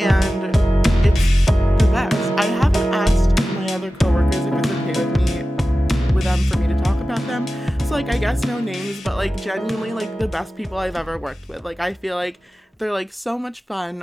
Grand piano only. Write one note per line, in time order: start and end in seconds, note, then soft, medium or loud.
0.00 0.49 F#3 medium
0.00 0.49 E4 medium
0.00 0.49 G#4 medium
0.00 0.49 A#4 medium
0.00 0.49 D#5 loud
0.54 1.13 F#3 medium
0.54 1.13 E4 medium
0.54 1.13 G#4 medium
0.54 1.13 A#4 medium
0.54 1.13 D#5 loud
1.47 2.07 F#3 loud
1.47 2.07 E4 medium
1.47 2.07 G#4 medium
1.47 2.07 A#4 medium
1.47 2.07 D#5 loud
2.11 2.70 F#3 medium
2.11 2.70 E4 medium
2.11 2.71 G#4 medium
2.11 2.71 A#4 medium
2.11 2.71 D#5 loud
2.74 3.77 F#3 medium
2.74 3.77 E4 medium
2.74 3.78 G#4 medium
2.74 3.78 A#4 medium
2.74 3.78 D#5 loud
4.00 4.47 C#3 medium
4.00 4.47 G#3 medium
4.00 4.47 B3 medium
4.00 4.47 E4 loud
4.51 4.92 C#3 medium
4.51 4.93 G#3 medium
4.51 4.93 B3 medium
4.51 4.93 E4 loud
4.95 5.55 C#3 medium
4.95 5.55 G#3 medium
4.95 5.55 B3 medium
4.95 5.55 E4 loud
5.58 6.17 C#3 medium
5.58 6.18 G#3 medium
5.58 6.18 B3 medium
5.58 6.18 E4 medium
6.53 7.12 C#3 medium
6.53 7.13 G#3 medium
6.53 7.13 B3 medium
6.53 7.13 E4 loud
7.16 7.76 C#3 medium
7.16 7.76 G#3 medium
7.16 7.76 B3 medium
7.16 7.76 E4 loud
7.79 8.83 C#3 medium
7.79 8.83 G#3 medium
7.79 8.83 B3 medium
7.79 8.83 E4 loud
9.05 9.52 F#3 medium
9.05 9.52 E4 medium
9.05 9.52 G#4 medium
9.05 9.52 A#4 medium
9.05 9.52 D#5 loud
9.56 9.97 F#3 medium
9.56 9.98 E4 medium
9.56 9.98 G#4 medium
9.56 9.98 A#4 medium
9.56 9.98 D#5 loud
10.00 10.59 F#3 medium
10.00 10.60 E4 medium
10.00 10.60 G#4 medium
10.00 10.60 A#4 medium
10.00 10.60 D#5 medium
10.65 11.23 F#3 medium
10.65 11.24 E4 medium
10.65 11.24 G#4 medium
10.65 11.24 A#4 medium
10.65 11.24 D#5 loud
11.57 12.17 F#3 medium
11.57 12.17 E4 medium
11.57 12.18 G#4 medium
11.57 12.18 A#4 medium
11.57 12.18 D#5 loud
12.21 12.81 F#3 medium
12.21 12.81 E4 medium
12.21 12.81 G#4 medium
12.21 12.81 A#4 medium
12.21 12.81 D#5 loud